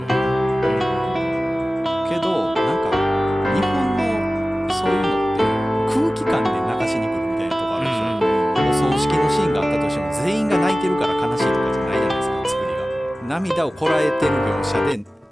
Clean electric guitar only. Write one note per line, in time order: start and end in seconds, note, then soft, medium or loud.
0.10 0.80 G4 medium
0.81 1.17 F#4 medium
1.15 1.85 E4 medium
1.86 2.21 E4 medium
2.23 2.56 E4 medium
2.56 2.92 A4 medium
2.93 3.62 G4 loud
3.63 3.99 F#4 loud
3.98 4.71 E4 medium
4.70 5.03 F#4 loud
5.04 5.37 G4 medium
5.39 6.45 A4 medium
6.46 6.82 F#4 medium
6.81 7.47 E4 loud
7.51 7.84 E4 medium
7.86 8.21 E4 medium
8.21 8.56 A4 medium
8.56 8.89 F#4 loud
8.92 9.59 A4 loud
9.63 10.64 D4 medium
10.69 11.03 A4 loud
11.04 12.10 A4 loud
12.10 12.45 G4 loud
12.45 13.12 C5 medium
13.50 13.60 C5 medium
13.86 14.59 C5 medium
14.59 14.91 B4 medium
14.91 14.94 A#4 loud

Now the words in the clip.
うんうんうんうん。けどなんか日本のそういうのって空気感で泣かしに来るみたいなとこあるでしょ、うんうんうん。お葬式のシーンがあったとしても全員が泣いてるから悲しいとかじゃないじゃないですか作りが。涙をこらえてる描写で